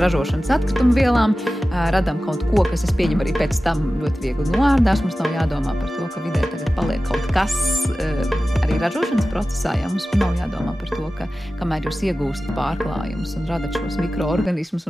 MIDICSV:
0, 0, Header, 1, 5, 480
1, 0, Start_track
1, 0, Key_signature, -2, "minor"
1, 0, Tempo, 472441
1, 1012, Time_signature, 4, 2, 24, 8
1, 14686, End_track
2, 0, Start_track
2, 0, Title_t, "Synth texture"
2, 0, Program_c, 0, 99
2, 2929, Note_on_c, 0, 74, 82
2, 10616, Note_on_c, 0, 77, 75
2, 10623, Note_off_c, 0, 74, 0
2, 14686, Note_off_c, 0, 77, 0
2, 14686, End_track
3, 0, Start_track
3, 0, Title_t, "Ambient pad"
3, 0, Program_c, 1, 92
3, 0, Note_on_c, 1, 55, 72
3, 0, Note_on_c, 1, 62, 86
3, 0, Note_on_c, 1, 65, 77
3, 0, Note_on_c, 1, 69, 90
3, 0, Note_on_c, 1, 70, 73
3, 2931, Note_off_c, 1, 55, 0
3, 2931, Note_off_c, 1, 69, 0
3, 2935, Note_on_c, 1, 60, 77
3, 4251, Note_off_c, 1, 62, 0
3, 10610, Note_off_c, 1, 65, 0
3, 10610, Note_off_c, 1, 70, 0
3, 10614, Note_on_c, 1, 55, 71
3, 10793, Note_on_c, 1, 62, 83
3, 10880, Note_on_c, 1, 65, 68
3, 11774, Note_on_c, 1, 69, 70
3, 11984, Note_on_c, 1, 70, 85
3, 12140, Note_off_c, 1, 60, 0
3, 14686, Note_off_c, 1, 55, 0
3, 14686, Note_off_c, 1, 62, 0
3, 14686, Note_off_c, 1, 65, 0
3, 14686, Note_off_c, 1, 69, 0
3, 14686, Note_off_c, 1, 70, 0
3, 14686, End_track
4, 0, Start_track
4, 0, Title_t, "Sub bass"
4, 0, Program_c, 2, 38
4, 0, Note_on_c, 2, 31, 81
4, 187, Note_off_c, 2, 31, 0
4, 453, Note_on_c, 2, 31, 80
4, 777, Note_on_c, 2, 36, 87
4, 792, Note_off_c, 2, 31, 0
4, 1244, Note_off_c, 2, 36, 0
4, 1735, Note_on_c, 2, 31, 85
4, 2109, Note_off_c, 2, 31, 0
4, 2451, Note_on_c, 2, 33, 94
4, 2689, Note_on_c, 2, 34, 81
4, 2704, Note_off_c, 2, 33, 0
4, 2917, Note_off_c, 2, 34, 0
4, 2929, Note_on_c, 2, 29, 100
4, 3640, Note_off_c, 2, 29, 0
4, 3651, Note_on_c, 2, 29, 81
4, 4027, Note_off_c, 2, 29, 0
4, 4286, Note_on_c, 2, 29, 76
4, 4607, Note_on_c, 2, 34, 89
4, 4623, Note_off_c, 2, 29, 0
4, 5079, Note_off_c, 2, 34, 0
4, 5570, Note_on_c, 2, 29, 81
4, 5946, Note_off_c, 2, 29, 0
4, 6771, Note_on_c, 2, 29, 99
4, 7481, Note_off_c, 2, 29, 0
4, 7489, Note_on_c, 2, 29, 85
4, 7866, Note_off_c, 2, 29, 0
4, 8123, Note_on_c, 2, 29, 79
4, 8451, Note_on_c, 2, 34, 89
4, 8467, Note_off_c, 2, 29, 0
4, 8921, Note_off_c, 2, 34, 0
4, 9412, Note_on_c, 2, 29, 85
4, 9787, Note_off_c, 2, 29, 0
4, 10373, Note_on_c, 2, 36, 93
4, 10599, Note_off_c, 2, 36, 0
4, 10612, Note_on_c, 2, 31, 84
4, 14686, Note_off_c, 2, 31, 0
4, 14686, End_track
5, 0, Start_track
5, 0, Title_t, "Drums"
5, 295, Note_on_c, 9, 36, 60
5, 396, Note_off_c, 9, 36, 0
5, 447, Note_on_c, 9, 82, 53
5, 549, Note_off_c, 9, 82, 0
5, 685, Note_on_c, 9, 82, 45
5, 771, Note_on_c, 9, 37, 99
5, 787, Note_off_c, 9, 82, 0
5, 873, Note_off_c, 9, 37, 0
5, 928, Note_on_c, 9, 82, 56
5, 1014, Note_on_c, 9, 36, 112
5, 1029, Note_off_c, 9, 82, 0
5, 1116, Note_off_c, 9, 36, 0
5, 1169, Note_on_c, 9, 61, 60
5, 1270, Note_off_c, 9, 61, 0
5, 1408, Note_on_c, 9, 82, 49
5, 1491, Note_on_c, 9, 37, 99
5, 1509, Note_off_c, 9, 82, 0
5, 1593, Note_off_c, 9, 37, 0
5, 1648, Note_on_c, 9, 36, 101
5, 1750, Note_off_c, 9, 36, 0
5, 1887, Note_on_c, 9, 82, 51
5, 1989, Note_off_c, 9, 82, 0
5, 2364, Note_on_c, 9, 82, 50
5, 2466, Note_off_c, 9, 82, 0
5, 2605, Note_on_c, 9, 82, 42
5, 2606, Note_on_c, 9, 36, 98
5, 2691, Note_off_c, 9, 82, 0
5, 2691, Note_on_c, 9, 37, 97
5, 2691, Note_on_c, 9, 82, 28
5, 2707, Note_off_c, 9, 36, 0
5, 2792, Note_off_c, 9, 37, 0
5, 2792, Note_off_c, 9, 82, 0
5, 2844, Note_on_c, 9, 82, 53
5, 2930, Note_on_c, 9, 36, 109
5, 2946, Note_off_c, 9, 82, 0
5, 3031, Note_off_c, 9, 36, 0
5, 3083, Note_on_c, 9, 61, 62
5, 3185, Note_off_c, 9, 61, 0
5, 3322, Note_on_c, 9, 82, 49
5, 3406, Note_on_c, 9, 37, 98
5, 3423, Note_off_c, 9, 82, 0
5, 3508, Note_off_c, 9, 37, 0
5, 3564, Note_on_c, 9, 36, 96
5, 3666, Note_off_c, 9, 36, 0
5, 3802, Note_on_c, 9, 82, 53
5, 3903, Note_off_c, 9, 82, 0
5, 4130, Note_on_c, 9, 36, 57
5, 4232, Note_off_c, 9, 36, 0
5, 4284, Note_on_c, 9, 82, 49
5, 4385, Note_off_c, 9, 82, 0
5, 4525, Note_on_c, 9, 82, 42
5, 4609, Note_on_c, 9, 37, 103
5, 4626, Note_off_c, 9, 82, 0
5, 4710, Note_off_c, 9, 37, 0
5, 4766, Note_on_c, 9, 82, 52
5, 4852, Note_on_c, 9, 36, 107
5, 4868, Note_off_c, 9, 82, 0
5, 4954, Note_off_c, 9, 36, 0
5, 5006, Note_on_c, 9, 61, 63
5, 5108, Note_off_c, 9, 61, 0
5, 5246, Note_on_c, 9, 82, 50
5, 5331, Note_on_c, 9, 37, 101
5, 5348, Note_off_c, 9, 82, 0
5, 5433, Note_off_c, 9, 37, 0
5, 5488, Note_on_c, 9, 36, 90
5, 5589, Note_off_c, 9, 36, 0
5, 5726, Note_on_c, 9, 82, 52
5, 5827, Note_off_c, 9, 82, 0
5, 6206, Note_on_c, 9, 82, 48
5, 6308, Note_off_c, 9, 82, 0
5, 6447, Note_on_c, 9, 36, 95
5, 6449, Note_on_c, 9, 82, 41
5, 6533, Note_off_c, 9, 82, 0
5, 6533, Note_on_c, 9, 37, 97
5, 6533, Note_on_c, 9, 82, 28
5, 6549, Note_off_c, 9, 36, 0
5, 6635, Note_off_c, 9, 37, 0
5, 6635, Note_off_c, 9, 82, 0
5, 6688, Note_on_c, 9, 82, 52
5, 6772, Note_on_c, 9, 36, 109
5, 6789, Note_off_c, 9, 82, 0
5, 6874, Note_off_c, 9, 36, 0
5, 6927, Note_on_c, 9, 61, 69
5, 7029, Note_off_c, 9, 61, 0
5, 7165, Note_on_c, 9, 82, 54
5, 7253, Note_on_c, 9, 37, 102
5, 7267, Note_off_c, 9, 82, 0
5, 7355, Note_off_c, 9, 37, 0
5, 7408, Note_on_c, 9, 36, 97
5, 7510, Note_off_c, 9, 36, 0
5, 7648, Note_on_c, 9, 82, 51
5, 7749, Note_off_c, 9, 82, 0
5, 7973, Note_on_c, 9, 36, 54
5, 8075, Note_off_c, 9, 36, 0
5, 8129, Note_on_c, 9, 82, 52
5, 8231, Note_off_c, 9, 82, 0
5, 8367, Note_on_c, 9, 82, 42
5, 8451, Note_on_c, 9, 37, 92
5, 8468, Note_off_c, 9, 82, 0
5, 8553, Note_off_c, 9, 37, 0
5, 8608, Note_on_c, 9, 82, 53
5, 8694, Note_on_c, 9, 36, 111
5, 8710, Note_off_c, 9, 82, 0
5, 8795, Note_off_c, 9, 36, 0
5, 8846, Note_on_c, 9, 61, 70
5, 8948, Note_off_c, 9, 61, 0
5, 9086, Note_on_c, 9, 82, 56
5, 9170, Note_on_c, 9, 37, 102
5, 9188, Note_off_c, 9, 82, 0
5, 9272, Note_off_c, 9, 37, 0
5, 9329, Note_on_c, 9, 36, 92
5, 9329, Note_on_c, 9, 61, 59
5, 9329, Note_on_c, 9, 82, 30
5, 9430, Note_off_c, 9, 61, 0
5, 9430, Note_off_c, 9, 82, 0
5, 9431, Note_off_c, 9, 36, 0
5, 9568, Note_on_c, 9, 82, 54
5, 9670, Note_off_c, 9, 82, 0
5, 9894, Note_on_c, 9, 36, 59
5, 9996, Note_off_c, 9, 36, 0
5, 10047, Note_on_c, 9, 82, 53
5, 10149, Note_off_c, 9, 82, 0
5, 10289, Note_on_c, 9, 36, 96
5, 10289, Note_on_c, 9, 82, 45
5, 10373, Note_off_c, 9, 82, 0
5, 10373, Note_on_c, 9, 37, 95
5, 10373, Note_on_c, 9, 82, 31
5, 10390, Note_off_c, 9, 36, 0
5, 10474, Note_off_c, 9, 37, 0
5, 10474, Note_off_c, 9, 82, 0
5, 10531, Note_on_c, 9, 82, 54
5, 10632, Note_off_c, 9, 82, 0
5, 10771, Note_on_c, 9, 61, 64
5, 10873, Note_off_c, 9, 61, 0
5, 11096, Note_on_c, 9, 37, 93
5, 11197, Note_off_c, 9, 37, 0
5, 12054, Note_on_c, 9, 37, 98
5, 12155, Note_off_c, 9, 37, 0
5, 12687, Note_on_c, 9, 61, 62
5, 12789, Note_off_c, 9, 61, 0
5, 13008, Note_on_c, 9, 37, 96
5, 13110, Note_off_c, 9, 37, 0
5, 13166, Note_on_c, 9, 61, 53
5, 13267, Note_off_c, 9, 61, 0
5, 13971, Note_on_c, 9, 37, 98
5, 14072, Note_off_c, 9, 37, 0
5, 14212, Note_on_c, 9, 37, 56
5, 14313, Note_off_c, 9, 37, 0
5, 14606, Note_on_c, 9, 61, 60
5, 14686, Note_off_c, 9, 61, 0
5, 14686, End_track
0, 0, End_of_file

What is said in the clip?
ražošanas atkritumu vielām, radam kaut ko, kas, es pieņemu, arī pēc tam ļoti viegli noārdās. Mums nav jādomā par to, ka vidē tagad paliek kaut kas arī ražošanas procesā. Ja mums nav jādomā par to, ka kamēr jūs iegūstat pārklājumus un radat šos mikroorganismus